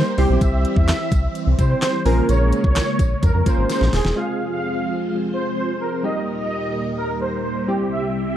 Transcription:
0.00 0.16 D#3 medium
0.00 2.02 G3 medium
0.00 0.16 A#3 medium
0.18 0.26 C2 loud
0.18 2.04 E3 medium
0.18 0.93 G3 medium
0.18 2.04 C4 medium
0.18 0.93 C4 medium
0.18 0.93 E4 medium
0.18 0.93 G4 medium
0.18 0.27 G4 medium
0.18 0.93 C5 medium
0.18 open hi-hat medium
0.18 tambourine soft
0.30 0.38 B1 loud
0.41 0.65 C2 loud
0.41 0.50 E5 loud
0.41 kick loud
0.41 closed hi-hat medium
0.41 tambourine medium
0.65 closed hi-hat medium
0.76 0.92 E2 loud
0.76 1.10 E5 medium
0.76 kick loud
0.88 snare medium
0.88 clap loud
0.88 closed hi-hat medium
0.88 tambourine medium
1.12 1.28 C2 medium
1.12 kick loud
1.12 closed hi-hat medium
1.12 tambourine medium
1.35 closed hi-hat medium
1.35 tambourine soft
1.47 1.55 C2 loud
1.59 1.75 C3 loud
1.59 1.93 G3 medium
1.59 1.93 C4 medium
1.59 1.93 E4 medium
1.59 1.93 G4 medium
1.59 1.76 C5 medium
1.59 1.93 C5 medium
1.59 kick loud
1.59 closed hi-hat medium
1.59 tambourine medium
1.82 1.91 C5 medium
1.82 snare loud
1.82 clap loud
1.82 closed hi-hat medium
1.82 tambourine medium
2.05 2.21 A#1 loud
2.05 4.14 C#3 medium
2.05 4.14 G#3 medium
2.05 4.14 A#3 medium
2.05 2.80 A#3 medium
2.05 2.80 C#4 medium
2.05 2.81 F4 medium
2.05 2.81 G#4 medium
2.05 2.14 A#4 medium
2.05 2.81 A#4 medium
2.05 open hi-hat medium
2.05 tambourine soft
2.29 2.53 A#1 loud
2.29 2.38 C#5 loud
2.29 closed hi-hat medium
2.29 tambourine medium
2.52 closed hi-hat medium
2.52 tambourine soft
2.64 2.80 C2 loud
2.64 2.97 C#5 medium
2.64 kick loud
2.76 snare loud
2.76 clap loud
2.76 closed hi-hat loud
2.76 tambourine medium
2.99 3.15 A#1 loud
2.99 kick loud
2.99 closed hi-hat medium
2.99 tambourine medium
3.23 3.31 F2 loud
3.23 3.40 A#4 medium
3.23 kick medium
3.23 closed hi-hat medium
3.23 tambourine soft
3.34 3.42 F2 medium
3.46 3.80 A#3 medium
3.46 3.80 C#4 medium
3.46 3.80 F4 medium
3.46 3.81 G#4 medium
3.46 3.81 A#4 medium
3.46 3.55 C5 medium
3.46 kick loud
3.46 closed hi-hat medium
3.46 tambourine medium
3.58 3.66 G#1 medium
3.69 3.78 C5 medium
3.69 snare medium
3.69 closed hi-hat medium
3.69 tambourine medium
3.81 3.89 A#1 medium
3.81 snare medium
3.93 4.01 D#1 loud
3.93 4.02 G#4 medium
3.93 snare loud
3.93 open hi-hat medium
3.93 tambourine soft
4.05 4.13 E1 medium
4.05 snare loud
4.16 6.02 F2 medium
4.16 6.02 C3 medium
4.16 6.00 G#3 medium
4.16 6.02 G#3 medium
4.16 6.00 C4 medium
4.16 6.00 F4 medium
4.16 6.02 F4 medium
4.16 6.00 G#4 medium
4.16 6.02 C5 medium
4.16 4.25 F5 medium
4.52 4.85 F5 medium
5.34 5.51 C5 medium
5.57 5.66 C5 medium
5.80 5.89 A#4 medium
6.03 7.66 D#2 medium
6.03 7.66 A#2 medium
6.03 7.64 G3 medium
6.03 8.36 G3 medium
6.03 7.64 A#3 medium
6.03 7.66 D#4 medium
6.03 7.65 D#4 medium
6.03 7.65 G4 medium
6.03 7.66 A#4 medium
6.03 6.13 D#5 loud
6.39 6.72 D#5 medium
6.98 7.15 A#4 medium
7.21 7.29 C5 medium
7.44 7.53 C5 medium
7.67 8.36 C2 medium
7.67 8.36 C3 medium
7.67 8.36 G3 medium
7.67 8.36 C4 medium
7.67 8.36 E4 medium
7.67 7.76 G4 medium
7.67 8.36 G4 medium
7.92 8.00 E5 medium
8.26 8.36 E5 medium

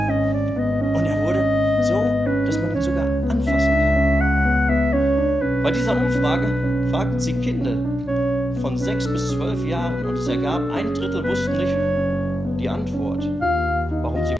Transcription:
0.00 2.76 G#1 medium
0.00 0.11 G#5 loud
0.08 0.48 C#4 medium
0.08 0.33 D#5 medium
0.34 0.60 D5 medium
0.56 0.76 B3 medium
0.56 0.82 D#5 medium
0.81 1.01 C#4 medium
0.81 2.28 D#5 loud
1.05 1.25 D4 medium
1.29 1.69 C#4 medium
1.78 1.98 B3 medium
2.01 2.22 B3 medium
2.26 2.46 C#4 medium
2.26 2.74 B4 medium
2.50 2.70 D#4 medium
2.74 5.43 C#2 medium
2.74 3.15 C#4 medium
2.74 3.20 C#5 medium
3.23 3.43 B3 medium
3.47 3.68 C#4 medium
3.47 4.22 E5 loud
3.71 3.92 D4 medium
3.95 4.36 C#4 medium
4.21 4.70 F#5 medium
4.44 4.65 B3 medium
4.69 4.89 B3 medium
4.69 4.94 E5 medium
4.93 5.13 C#4 medium
4.93 5.43 C#5 medium
5.17 5.37 D4 medium
5.41 8.04 B1 medium
5.41 5.82 C#4 medium
5.41 7.60 B4 medium
5.90 6.10 B3 medium
6.15 6.35 C#4 medium
6.39 6.59 D4 medium
6.63 7.03 C#4 medium
7.12 7.32 B3 medium
7.36 7.56 B3 medium
7.61 7.80 C#4 medium
7.85 8.04 D4 medium
8.08 10.76 B1 medium
8.08 8.48 C#4 medium
8.08 8.53 C#5 medium
8.56 8.77 B3 medium
8.80 9.01 C#4 medium
8.80 9.07 B4 medium
9.05 9.25 D4 medium
9.05 9.31 A4 medium
9.29 9.70 C#4 medium
9.29 9.56 G#4 medium
9.54 9.80 F#4 medium
9.77 9.98 B3 medium
9.77 10.03 B4 medium
10.01 10.22 B3 medium
10.01 10.29 G#4 medium
10.26 10.46 C#4 medium
10.26 10.55 F#4 medium
10.51 10.71 D4 medium
10.51 10.78 A4 medium
10.74 13.43 F#1 medium
10.74 11.15 C#4 medium
10.74 11.02 G#4 medium
11.00 11.23 A#4 medium
11.23 11.44 B3 medium
11.23 11.49 B4 medium
11.47 11.68 C#4 medium
11.47 12.45 C#5 loud
11.72 11.92 D4 medium
11.96 12.36 C#4 medium
12.45 12.65 B3 medium
12.70 12.90 B3 medium
12.93 13.14 C#4 medium
13.18 13.38 D4 medium
13.41 14.37 D#2 medium
13.41 13.82 F4 medium
13.41 13.87 F5 loud
13.91 14.11 D#4 medium
14.15 14.35 F4 medium
14.15 14.37 D#5 medium

